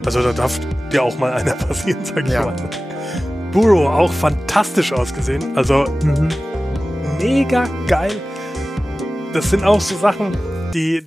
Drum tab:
CC |x-----------------------------------------------|------------------------------------------------|------------------------------------------------|
HH |x-----x-----x-----x-----x-----x-x-x-x-----------|x-----x-----x-----o-----x-----x-x-x-x-----------|x-----x-----x-----o-----x-----x-x-x-x-----------|
CP |------------x-----------------------x-----------|------------x-----------------------x-----------|------------x-----------------------x-----------|
BD |o--------o-----------o--------o-----------o-----|---------o--------o--o-----o--------------o-----|---------o-----------o--------o-----------o-----|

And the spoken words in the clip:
also da darf dir auch mal einer passieren, sag ich Ja. mal. Ne? Burrow auch fantastisch ausgesehen, also Mhm. mega geil. Das sind auch so Sachen, die,